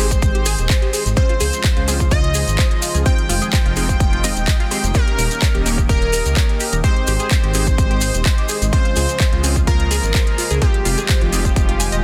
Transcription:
Already playing: G#1 D#3 G#3 G4 C5 D#5
0.00 G#3 C4 D#4 G4
0.11 C5, kick, closed hi-hat, maracas
0.22 G#1, kick, closed hi-hat, maracas
0.35 G4, closed hi-hat
0.46 G#4, open hi-hat, maracas
0.58 D#1, closed hi-hat, maracas
0.69 C5, kick, clap, closed hi-hat, maracas
0.82 G4, closed hi-hat
0.93 G#4, open hi-hat, maracas
1.06 G#1, closed hi-hat, maracas
1.17 C#3 F3 G#3 C4 C#4 F4 C5, kick, closed hi-hat, maracas
1.29 F4, closed hi-hat
1.40 C#2 G#4, open hi-hat, maracas
1.53 closed hi-hat, maracas
1.64 C5, kick, clap, closed hi-hat, maracas
1.77 C#2 F4, closed hi-hat
1.88 G#3 C4 C#4 F4 G#4, open hi-hat, maracas
2.00 F4, kick, closed hi-hat, maracas
2.11 C#2 F4 D#5, kick, closed hi-hat, maracas
2.24 closed hi-hat
2.34 G#4, open hi-hat, maracas
2.48 G#1, closed hi-hat, maracas
2.58 C5, kick, clap, closed hi-hat, maracas
2.71 closed hi-hat
2.82 F4, open hi-hat, maracas
2.94 C#2 G#4, closed hi-hat, maracas
3.06 D#3 G#3 C4 D#4 F4 C5 G5, kick, closed hi-hat, maracas
3.18 closed hi-hat
3.29 F1 F4, open hi-hat, maracas
3.42 G#4, closed hi-hat, maracas
3.53 C5, kick, clap, closed hi-hat, maracas
3.66 F1 F4, closed hi-hat
3.76 G#3 C4 D#4 F4 G#4, open hi-hat, maracas
3.89 C5, kick, closed hi-hat, maracas
4.00 F1, kick, closed hi-hat, maracas
4.13 F4, closed hi-hat
4.24 G#3 C4 D#4 F4 D#5, open hi-hat, maracas
4.37 D#1, closed hi-hat, maracas
4.47 D#5, kick, clap, closed hi-hat, maracas
4.60 F4, closed hi-hat
4.71 G#3 C4 D#4 G4 C6, open hi-hat, maracas
4.84 F1, closed hi-hat, maracas
4.94 D#3 A#3 C#4 D#4 G4 A#4, kick, closed hi-hat, maracas
5.07 G4, closed hi-hat
5.18 D#1 A#4, open hi-hat, maracas
5.31 closed hi-hat, maracas
5.42 C#5, kick, clap, closed hi-hat, maracas
5.54 D#1 G4, closed hi-hat
5.66 A#3 C#4 D#4 G4 A#4, open hi-hat, maracas
5.78 G4, kick, maracas
5.89 D#1 G4 A#4, kick, closed hi-hat, maracas
6.02 closed hi-hat
6.13 A#4, open hi-hat, maracas
6.25 C#2, closed hi-hat, maracas
6.37 C#5, kick, clap, closed hi-hat, maracas
6.49 closed hi-hat
6.60 G4, open hi-hat, maracas
6.73 D#1 A#4, closed hi-hat, maracas
6.84 D#3 G#3 C4 D#4 G4 C5, kick, closed hi-hat, maracas
6.96 closed hi-hat
7.07 G#1 G4, open hi-hat, maracas
7.19 G#4, closed hi-hat, maracas
7.31 C5, kick, clap, closed hi-hat, maracas
7.43 G#1 G4, closed hi-hat
7.54 G#3 C4 D#4 G4 G#4, open hi-hat, maracas
7.66 C5, kick, maracas
7.78 G#1, kick, closed hi-hat, maracas
7.91 G4, closed hi-hat
8.01 C5, open hi-hat, maracas
8.14 D#1, closed hi-hat, maracas
8.25 C5, kick, clap, closed hi-hat, maracas
8.38 G4, closed hi-hat
8.49 G#4, open hi-hat, maracas
8.62 G#1, closed hi-hat, maracas
8.73 C#3 F3 G#3 C4 C#4 F4 C5, kick, closed hi-hat, maracas
8.85 F4, closed hi-hat
8.96 C#2 G#4, open hi-hat, maracas
9.09 closed hi-hat, maracas
9.20 C5, kick, clap, closed hi-hat, maracas
9.32 C#2 F4, closed hi-hat
9.44 G#3 C4 C#4 F4 G#4, open hi-hat, maracas
9.56 F4, kick, closed hi-hat, maracas
9.67 C#2 F4 A#4, kick, closed hi-hat, maracas
9.80 closed hi-hat
9.91 G#4, open hi-hat, maracas
10.03 G#1, closed hi-hat, maracas
10.14 C5, kick, clap, closed hi-hat, maracas
10.27 closed hi-hat
10.38 F4, open hi-hat, maracas
10.51 C#2 G#4, closed hi-hat, maracas
10.62 D#3 F3 G#3 C4 D#4 F4 G4 C5, kick, closed hi-hat, maracas
10.74 closed hi-hat
10.85 F1 F4, open hi-hat, maracas
10.98 G#4, closed hi-hat, maracas
11.09 C5, kick, clap, closed hi-hat, maracas
11.21 F1 F4, closed hi-hat
11.32 G#3 C4 D#4 F4 G#4, open hi-hat, maracas
11.45 C5, kick, closed hi-hat, maracas
11.56 F1, kick, closed hi-hat, maracas
11.69 F4, closed hi-hat
11.80 G#5, open hi-hat, maracas
11.92 D#1 D#5, closed hi-hat, maracas

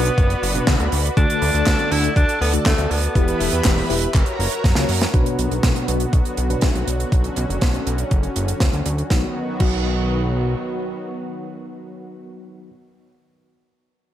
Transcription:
Already playing: B1 B2 B3 D4 F#4 B4 D5 B5
0.05 closed hi-hat
0.18 F#1, kick, closed hi-hat
0.30 closed hi-hat
0.43 F#1, open hi-hat
0.55 B2 B3 D4 F#4 B4, closed hi-hat
0.67 D2, kick, snare, clap, closed hi-hat
0.80 D2, closed hi-hat
0.92 D2, open hi-hat
1.05 closed hi-hat
1.17 D2 D3 A3 D4 F#4 A4 D5 A5, kick, closed hi-hat
1.30 closed hi-hat
1.42 D2, open hi-hat
1.54 D2, closed hi-hat
1.66 D2, kick, snare, clap, closed hi-hat
1.79 closed hi-hat
1.91 D2 D3 A3 D4 E4 F#4 A4, open hi-hat
2.04 closed hi-hat
2.16 D2 D4, kick, closed hi-hat
2.29 closed hi-hat
2.41 D2 B3, open hi-hat
2.53 D3 A3 D4 F#4 A4, closed hi-hat
2.66 D2 A3, kick, snare, clap, closed hi-hat
2.78 D2, closed hi-hat
2.91 D2 B3, open hi-hat
3.03 closed hi-hat
3.15 E1 E3 B3 E4 G4 B4 E5 B5, kick, closed hi-hat
3.28 closed hi-hat
3.40 E1, open hi-hat
3.53 E2, closed hi-hat
3.64 E1, kick, snare, clap, closed hi-hat
3.77 open hi-hat
3.90 E1 B3 E4 G4 B4, open hi-hat
4.02 closed hi-hat
4.14 F#1 F#4 A#4 C#5 A#5, kick, clap, closed hi-hat
4.26 closed hi-hat
4.39 F#1, open hi-hat
4.52 closed hi-hat
4.64 F#2, kick, snare, closed hi-hat
4.75 C#2 F#3 A#3 C#4 F#4, snare, closed hi-hat
4.89 F#2, open hi-hat
5.01 snare, closed hi-hat
5.14 B1 B2 D3 F#3 B3 D4 F#4 B4, kick, closed hi-hat
5.26 closed hi-hat
5.39 B1, closed hi-hat
5.51 B1, closed hi-hat
5.63 B1, kick, snare, closed hi-hat
5.76 closed hi-hat
5.88 B1 B2 B3 D4 F#4 B4, closed hi-hat
6.00 closed hi-hat
6.13 B1, kick, closed hi-hat
6.25 closed hi-hat
6.37 B1, closed hi-hat
6.50 B2 B3 D4 F#4 B4, closed hi-hat
6.61 B1, kick, snare, closed hi-hat
6.75 B1, closed hi-hat
6.87 B1, closed hi-hat
7.00 closed hi-hat
7.12 B1 C#4, kick, closed hi-hat
7.24 closed hi-hat
7.36 B1, closed hi-hat
7.49 F#1, closed hi-hat
7.61 B1, kick, snare, closed hi-hat
7.74 closed hi-hat
7.87 B1, closed hi-hat
7.98 closed hi-hat
8.11 F#1, kick, closed hi-hat
8.23 closed hi-hat
8.36 F#1, closed hi-hat
8.48 closed hi-hat
8.60 D2, kick, snare, closed hi-hat
8.73 D2, closed hi-hat
8.86 D2, closed hi-hat
8.98 closed hi-hat
9.10 B1 D#3 F#3 B3 D#4 F#4, kick, snare
9.60 B1 F#3 B3 D#4 F#4, kick, crash

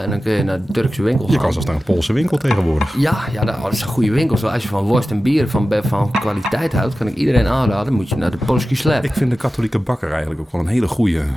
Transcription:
0.08 taiko mid, taiko high
0.23 taiko high
0.38 taiko mid, taiko high
0.54 taiko high
0.69 taiko high
0.84 taiko mid
0.99 taiko high
1.14 taiko mid, taiko high
1.29 taiko mid, taiko high
1.45 taiko high
1.60 taiko mid, taiko high
1.76 taiko high
1.91 taiko high
2.06 taiko high
2.21 taiko high
2.36 taiko high
2.51 taiko rim, taiko high
2.67 taiko high
2.81 taiko rim, taiko high
2.97 taiko high
3.12 taiko low-mid, taiko high
3.27 taiko low-mid, taiko high
3.42 taiko low-mid, taiko high
3.58 taiko high
3.73 taiko low-mid, taiko high
3.88 taiko low-mid, taiko high
4.03 taiko low-mid, taiko high
4.18 taiko low-mid, taiko high
4.33 taiko low-mid, taiko high
4.48 taiko high
4.64 taiko high
4.79 taiko high
4.94 taiko low-mid, taiko mid, taiko high
5.10 taiko high
5.24 taiko high
5.40 taiko low-mid, taiko mid, taiko high
5.54 taiko low-mid, taiko mid, taiko high
5.69 taiko high
5.85 taiko low-mid, taiko mid, taiko high
6.00 taiko low-mid, taiko mid, taiko high
6.15 taiko rim, taiko high
6.30 taiko high
6.45 taiko rim, taiko high
6.60 taiko high
6.74 taiko low-mid, taiko mid, taiko high
6.90 taiko high
7.05 taiko high
7.21 taiko high
7.35 taiko, taiko low-mid, taiko high
7.51 taiko high
7.66 taiko low-mid, taiko high
7.82 taiko high
7.96 taiko high
8.11 taiko low-mid
8.27 taiko high
8.42 taiko low-mid, taiko high
8.57 taiko low-mid, taiko high
8.72 taiko high
8.87 taiko low-mid, taiko high
9.02 taiko high
9.17 taiko high
9.33 taiko high

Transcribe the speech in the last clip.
En dan kun je naar de Turkse winkel gaan. Je kan zelfs naar een Poolse winkel tegenwoordig. Ja, ja dat, dat zijn goede winkels. Als je van worst en bier van, van kwaliteit houdt, kan ik iedereen aanraden. moet je naar de Polski Slab. Ik vind de katholieke bakker eigenlijk ook wel een hele goede.